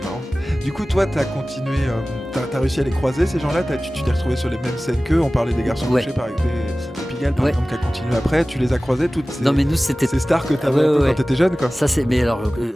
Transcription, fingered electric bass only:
0.32 muted fingered electric bass stroke
0.49 G#1
0.90 G#1
1.77 A#1
2.63 muted fingered electric bass stroke
2.80 C2
3.21 C#2
3.50 C2
3.96 D2
4.07 D#2
4.94 muted fingered electric bass stroke
5.11 C#2
5.52 C#2
6.38 D#2
7.25 muted fingered electric bass stroke
7.42 F2
7.83 F#2
8.12 B1
8.58 A1
8.70 A#1
9.16 muted fingered electric bass stroke
9.57 G#1
10.14 A#1
11.01 A#1
11.88 G#1
12.45 C2

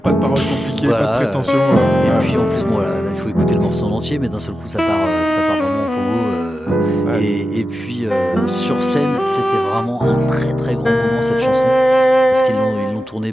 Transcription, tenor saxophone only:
1.48 C#4
1.76 C4
2.32 A3
2.61 G3
4.78 E4
5.06 D#4
5.60 C#4
5.88 B3
8.10 C4
8.36 B3
9.18 G4
10.85 A#3
11.42 C4

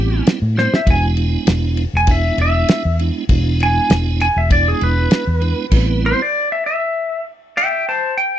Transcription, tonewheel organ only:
Already playing: G3 B3 C4 E4
0.55 G3 B3 C4 E4
0.86 G#3 B3 D4 E4
2.09 G#3 B3 D4 E4
2.99 G#3 B3 D4 E4
3.29 G#3 B3 D4 E4
4.49 G#3 B3 D4 E4
5.40 G#3 B3 D4 E4
5.71 G3 B3 C4 E4

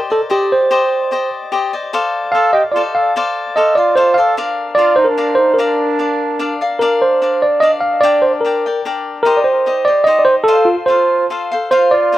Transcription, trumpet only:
2.32 A4
2.53 G4
2.73 F4
2.93 A4
3.56 A4
3.77 F4
3.97 F4
4.18 A4
4.77 F4
4.97 D#4
5.08 D4
5.37 D#4
5.57 D4
10.88 F4
11.72 F4
11.92 F4

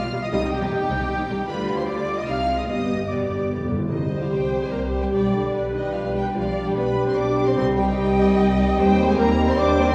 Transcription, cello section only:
0.04 B2
0.14 B2
0.32 C3
0.42 C3
0.61 C3
0.71 C3
0.81 C3
0.90 C3
1.00 C3
1.09 C3
1.19 C3
1.29 C3
1.48 D3
2.27 C3
2.68 G2
3.09 B2
3.30 G2
3.49 F2
3.69 G2
3.90 D#3
4.21 F3
4.31 G3
4.62 G#3
4.71 A#3
5.01 G3
5.12 G3
5.33 D3
5.74 D#3
5.94 F3
6.15 G3
6.35 F3
6.65 G3
6.76 B3
7.06 C4
7.17 D4
7.47 C4
7.57 C4
7.78 G3
8.77 G3
9.07 G#3
9.17 A#3
9.47 C4
9.57 D4
9.88 C4

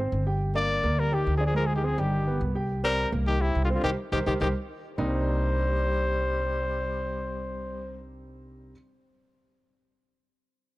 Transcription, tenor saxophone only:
0.55 A#3
0.98 G3
1.13 D#3
1.37 F3
1.47 F3
1.56 F3
1.66 F3
1.75 D#3
1.84 F3
1.98 D#3
2.84 G3
3.27 D#3
3.41 C3
3.65 D3
3.74 D3
3.83 D#3
4.12 D#3
4.26 D#3
4.40 D#3
4.98 G3

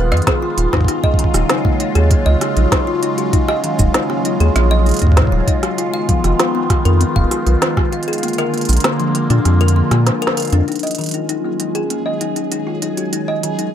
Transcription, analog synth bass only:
Already playing: D#1
0.12 F2
0.58 D#1
1.34 D#1
1.96 D#2
2.26 C#2
2.57 A#1
3.79 D#1
4.40 D#2
4.56 A#1
5.02 D#2
5.32 D#1
6.24 F1
6.85 F2
7.16 D#1
7.47 B1
8.69 A#1
9.30 A#2
9.46 F2
9.91 A#2
10.53 F2

